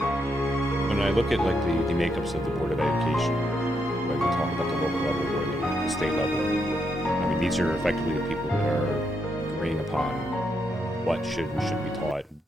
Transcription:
Already playing: G#3 G#4
0.01 C#2 C#4 F4 F5 C#6
0.37 G#4
0.69 G3 F4 A#4
1.04 F3 G#4
1.39 G#2 G#3 C#5 G#5
1.77 G#4
2.10 C2 A#4
2.44 G#4
2.79 A#1 A#3 F4 C#5 A#5
3.14 C4 G#4 D#5 C6
3.50 G#3 A#4
3.84 F#3 G#4
4.20 F2 F3 C#4 F5 C#6
4.58 D#4 G#4
4.92 G#1 F3 F4 A#4
5.27 G#3 G#4
5.61 F#1 F#2 A#3 D#4 F#4 F#5 D#6
5.98 A#3 A#4
6.35 G#3 C5
6.72 F#3 A#4
7.05 F#2 A#3 D#4 A#4 C#5 A#5
7.41 C#4 D#4
7.78 A#3 F4
8.17 A#4
8.49 G#1 G#2 F3 C4 G#4 C5 F5
8.86 D#3 G#4 D#5
9.22 A#3 D#4 A#4 C5
9.58 G#3 G#4
9.95 A#1 A#2 F#3 C4 F#4 A#4 F#5 C6
10.33 A#3 C#5 A#5
10.71 F#1 A#3 F#4 D#5
11.14 C#5
11.56 G#1 G#2 F#3 C#4 F4 C#5 F#5
12.01 C#5

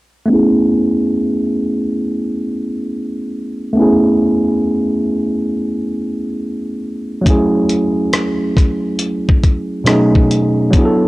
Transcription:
0.26 A3 B3
0.30 C#4 E4
0.34 G#4
3.73 A3 B3
3.77 C#4 E4
3.82 G#4
7.21 F#3 A3
7.26 C#4 E4, kick, closed hi-hat
7.30 G#4
7.69 closed hi-hat
8.13 cross-stick, closed hi-hat
8.57 kick, cross-stick, closed hi-hat
8.99 closed hi-hat
9.29 kick
9.44 kick, closed hi-hat
9.84 B2 F#3 A3 C#4 D#4, cross-stick, closed hi-hat
9.89 G#4
10.15 kick
10.31 closed hi-hat
10.70 F#3 B3 D4, kick, closed hi-hat
10.77 E4 G#4
10.85 A4

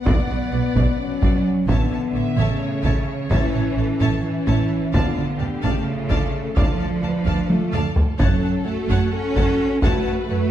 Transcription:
Already playing: F#5
0.05 B1 B2 B3 B4 D5, taiko
0.29 B1 B2 D5
0.52 B1 B2 D5
0.75 B1 B2 D5, taiko
0.98 F#3 C#4
1.22 B1 B2 D5, taiko
1.68 A1 D3 B3 C#5 E5 A5, taiko
1.91 A1 C#5 E5 A5
2.14 A1 C#5 E5 A5
2.37 A1 C#3 A3 C#5 E5 A5, taiko
2.61 C#5
2.83 A1 C#5 E5 A5, taiko
3.07 C#5
3.30 A1 E3 C#4 C#5 E5 A5, taiko
3.54 A1 C#5 E5 A5
3.77 A1 A4 C#5 E5 A5
4.00 A1 C#5 E5 A5, taiko
4.24 E3 C#4 E4
4.47 A1 C#5 E5 A5, taiko
4.93 D2 D3 B3 F4 D5 F5 A5, taiko
5.17 D2 D5 F5 A5
5.39 D2 G4 D5 F5 A5
5.62 D2 C#3 A3 D5 F5 A5, taiko
5.87 F4
6.09 D2 D5 F5 A5, taiko
6.34 A4
6.56 D2 F3 D4 D5 F5 A5, taiko
6.78 D2 D5 F5 A5
7.02 D2 B4 D5 F5 A5
7.25 D2 D5 F5 A5, taiko
7.49 A3 F4 A4, taiko high
7.72 D2 D5 F5 A5, taiko low-mid
7.96 taiko low
8.18 F#2 F#3 C#4 A4 C#5 F#5 A5, taiko
8.42 F#2 C#5 F#5 A5
8.64 F#2 A3 F#4 C#5 F#5 A5
8.88 F#2 C#5 F#5 A5, taiko
9.11 C#4 F#4 A4
9.35 F#2 C#5 F#5 A5, taiko
9.81 F#2 A3 F#4 B4 C#5 F#5 A5, taiko
10.05 F#2 C#5 F#5 A5
10.27 F#2 A3 F#4 C#5 F#5 A5

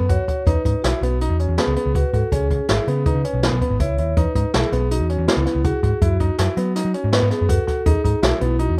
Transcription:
0.00 F#2
0.09 F#4 C#5, kick, closed hi-hat
0.28 F#4, kick, closed hi-hat
0.46 E2 D#4 B4, kick, closed hi-hat
0.65 G#2 D#4, kick, closed hi-hat
0.82 B1 E4 F#4, snare, closed hi-hat
1.01 B1 B3, closed hi-hat
1.21 D#4, closed hi-hat
1.30 E2
1.40 C#4, closed hi-hat
1.48 E2
1.57 B3 G#4, snare, closed hi-hat
1.67 C#2
1.76 B3, closed hi-hat
1.86 C#2
1.95 F#4 B4, kick, closed hi-hat
2.13 G#2 F#4 A4, kick, closed hi-hat
2.32 C#2 C#4 G#4, kick, closed hi-hat
2.51 C#2 C#4, kick, closed hi-hat
2.69 G#1 E4, snare, closed hi-hat
2.87 C#3 B3, closed hi-hat
3.06 D#4 B4, kick, closed hi-hat
3.15 C#3
3.24 C#4, closed hi-hat
3.33 B1
3.43 B3, snare, closed hi-hat
3.52 B1
3.61 B3, kick, closed hi-hat
3.70 G#1
3.80 C#2 E4 C#5, kick, closed hi-hat
3.98 D#2 E4, closed hi-hat
4.17 E2 D#4 B4, kick, closed hi-hat
4.35 G#2 D#4, kick, closed hi-hat
4.54 B1 E4 G#4, snare, closed hi-hat
4.72 B1 B3, closed hi-hat
4.91 D#4 F#4, closed hi-hat
5.00 E2
5.10 C#4, closed hi-hat
5.18 E2
5.28 B3 E4, snare, closed hi-hat
5.37 C#2
5.46 B3, snare, closed hi-hat
5.55 C#2
5.64 F#4 G#4, kick, closed hi-hat
5.83 G#2 F#4, kick, closed hi-hat
6.02 F#2 E4 F#4, kick, closed hi-hat
6.20 F#2 D#4, kick, closed hi-hat
6.38 F#2 E4, snare, closed hi-hat
6.57 F#3 B3, closed hi-hat
6.76 D#4, snare, closed hi-hat
6.85 F#3
6.94 C#4, closed hi-hat
7.04 G#2
7.12 B3 B4, snare, closed hi-hat
7.22 G#2
7.30 B3 G#4, snare, closed hi-hat
7.41 F#2 B4
7.49 F#4 A4, kick, closed hi-hat
7.67 F#4, kick, snare, closed hi-hat
7.86 E2 D#4 G#4, kick, closed hi-hat
8.04 G#2 D#4, kick, closed hi-hat
8.22 B1 E4 F#4, snare, closed hi-hat
8.41 B1 B3 E4, closed hi-hat
8.59 D#4 F#4, closed hi-hat
8.69 E2

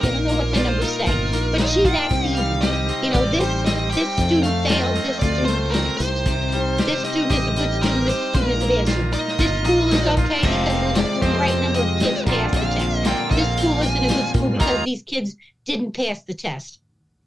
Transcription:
0.01 A#1 A#2 D#3 A#3 A#4, kick, closed hi-hat
0.06 D#4 F4
0.29 A#3 D#4 F4, closed hi-hat
0.53 D#3 A#3 D#4 F4 D5, snare, closed hi-hat
0.68 C5
0.81 A#3 D#4 F4 A#4, closed hi-hat
1.06 G1 A#2 D#3 A#3 D#4 F4, kick, closed hi-hat
1.32 A#1 A#3 D#4 F4, closed hi-hat
1.58 D#3 A#3 D#4 F4 D#5, snare, closed hi-hat
1.85 A#3 D#4 F4 G5, kick, closed hi-hat
2.09 C2 C3 D#3 C4 D#4 G4 C5, kick, closed hi-hat
2.35 G3 C4 D#4 G4 F5, closed hi-hat
2.61 D#3 C4 D#4 G4 D#5, snare, closed hi-hat
2.89 C4 D#4 G4, closed hi-hat
3.13 A1 C3 D#3 C4 D#4 G4 D5, kick, closed hi-hat
3.39 G3 C4 D#4 G4 C5, closed hi-hat
3.65 D#3 C4 D#4 G4 D#5, snare, closed hi-hat
3.90 G4 G5, closed hi-hat
3.94 C4 D#4
4.17 F2 C3 F3 A3 C4 F4 A4 C5, kick, closed hi-hat
4.43 C4 A4 F5, closed hi-hat
4.48 F3 A3
4.67 F4 D#5, snare, closed hi-hat
4.72 F3 A3 C4 A4
4.95 F3 A3 C4 A4, closed hi-hat
5.19 D2 F2 C3 F3 F4 D5, kick, closed hi-hat
5.23 A3 C4 A4
5.45 C#2 A4 C5, closed hi-hat
5.50 F3 A3 C4
5.71 A#4, closed hi-hat
5.75 F3 A3 C4 A4, snare
5.97 C2 C3 C4 D#4 G4 C5, closed hi-hat
6.02 C4 D#4 G4
6.26 C3 D#3 C4 D#4 G4, kick, closed hi-hat
6.52 G3 D#4 G4, closed hi-hat
6.57 C4
6.77 D#3 C4 D#4 G4, snare, closed hi-hat
7.04 C4 D#4 G4 D#5, closed hi-hat
7.30 A1 C3 D#3 C4 D#4 G4 D#5, kick, closed hi-hat
7.56 G3 C4 D#4 G4, closed hi-hat
7.82 D#3 C4 D#4 G4 A#4, snare, closed hi-hat
8.08 C4 D#4 G4 C5, closed hi-hat
8.33 A#1 A#2 D#3 A#3 D#4 F4 A#4, kick, closed hi-hat
8.61 A#3 D#4 F4, closed hi-hat
8.86 D#3 A#3 D#4 F4, snare, closed hi-hat
9.12 A#3 D#4 F4 D#5, closed hi-hat
9.28 snare
9.39 G1 A#2 D#3 A#3 D#4 F4, kick, closed hi-hat
9.65 A#1 A#3 D#4 F4 D#5, closed hi-hat
9.91 D#3 A#3 D#4 F4, snare, closed hi-hat
10.17 A#3 D#4 F4, kick, closed hi-hat
10.43 F1 F2 C3 F3 G#3 C4 F4 G4 F5, kick, crash
10.70 F3 G#3 F4 G4, closed hi-hat
10.95 F2 C3 F3 G#3 F4 G4 D5, snare, closed hi-hat
11.22 F2 C3 F3 G#3 C4 F4 G4 C5, kick, closed hi-hat
11.48 F3 G#3 F4 G4, closed hi-hat
11.74 F3 G#3 F4 G4 D#5, closed hi-hat
12.00 F2 C3 F3 G#3 F4 G4, snare, closed hi-hat
12.26 A#1 A#2 D3 A#3 C4 D4 F4 A#4, kick, closed hi-hat
12.53 A#1 A#2 F3 C4 D4 F4, kick, closed hi-hat
12.57 F5
12.79 C4 D4 F4, closed hi-hat
13.04 A#2 D3 F3 A#3 C4 D4 F4 G5, snare, closed hi-hat
13.30 A#1 C4 D4 F4 F5, kick, closed hi-hat
13.57 F3 C4 D4 F4, closed hi-hat
13.81 C4 D4 F4 G#5, closed hi-hat
14.08 A#2 F3 C4 D4 F4, snare, closed hi-hat
14.34 A#2 C4 D4 F4, kick, closed hi-hat
14.60 D#2 D#3 A#3 D#4 F4 A#4 A#5, kick, closed hi-hat

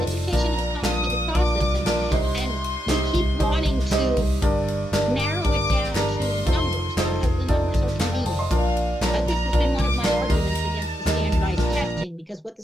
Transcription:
Already playing: D#4 F4 A4 C5 D5 D#5
0.06 F1, open hi-hat, ride
0.32 A#1 A#2 D4 F4 A#4 D5 A#5, kick, hi-hat pedal, ride
0.58 ride
0.83 A#1 D4 F4 A#4 F5 D#6, snare, clap, ride
1.08 A#1, ride
1.34 A#1 D4 F4 A#4 D5 D6, kick, ride
1.60 C2, kick, ride
1.74 snare
1.85 A#1 D4 F4 A#4 D5 D6, snare, clap, ride
2.11 C2 C3 D#4 G4 C5 D#5 C6, kick, open hi-hat, ride
2.37 hi-hat pedal, ride
2.64 ride
2.87 C2 D#4 G4 C5 D#5, snare, clap, ride
3.14 C2, kick, ride
3.39 C2 D#4 G4 C5 D#5, kick, ride
3.66 C2, kick, ride
3.79 snare
3.90 C2 D#4 G4 C5 D#5, snare, clap, ride
4.17 C2, kick, open hi-hat, ride
4.42 G1 G2 D4 G4 A#4 D5, kick, hi-hat pedal, ride
4.68 ride
4.92 G1 D4 G4 A#4 D5, snare, clap, ride
5.18 G1 D6, ride
5.44 G1 D4 G4 A#4 D5 D6, kick, ride
5.70 A1, kick, ride
5.83 snare
5.94 G1 D4 G4 A#4 A#5, snare, clap, ride
5.97 D5, clap
6.19 G1 C6, open hi-hat, ride
6.46 F1 D#4 F4 A4 C5, kick, hi-hat pedal, ride
6.73 ride
6.97 F1 D#4 F4 G#4 C5, snare, clap, ride
7.04 A4
7.23 F1, kick, ride
7.48 F1 D#4 F4 A4 D5, kick, ride
7.74 G1, kick, ride
7.87 snare
7.99 F1 A4 F5, snare, clap, ride
8.13 G5
8.25 F1 C5 A5, open hi-hat, ride
8.39 D#5 C6
8.51 A#1 A#2 D4 F4 A#4 D5 F5, kick, hi-hat pedal, ride
8.77 ride
9.01 A#1 D4 F4 A#4 C#5 A#5, snare, clap, ride
9.09 D5
9.26 A#1 A#5, ride
9.53 A#1 D4 F4 A#4 D5, kick, ride
9.78 C2 D6, kick, ride
9.92 snare
10.03 A#1 D4 F4 A#4 D5 C6, snare, clap, ride
10.29 D#2 D#3 D#4 G4 A#4 D#5 A#5, kick, open hi-hat, ride
10.55 hi-hat pedal, ride
10.82 A5, ride
11.06 D#2 D#4 G4 A#4 D#5, snare, clap, ride
11.32 D#2, kick, ride
11.57 A#1 A#2 D4 F4 A#4 D5 A#5, kick, snare
11.71 snare
11.82 A#1
11.97 high tom

